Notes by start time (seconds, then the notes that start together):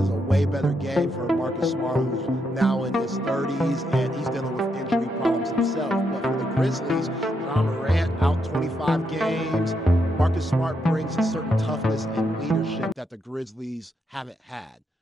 Already playing: G2
0.30 G2
0.63 D3
0.96 F3
1.29 E4
1.62 E3
1.95 C3
2.28 C3
2.61 G3
2.94 A#3
3.27 E4
3.60 E3
3.93 C3
4.26 C3
4.59 G3
4.92 A#3
5.25 E4
5.58 A#3
5.91 G3
6.24 C3
6.57 C3
6.90 E3
7.23 A3
7.56 A2
7.89 F2
8.22 F2
8.55 C3
8.88 E3
9.21 A3
9.54 A2
9.87 F2
10.20 F2
10.52 C3
10.85 E3
11.18 A3
11.51 A2
11.84 A2
12.17 A2
12.50 E3
12.83 G3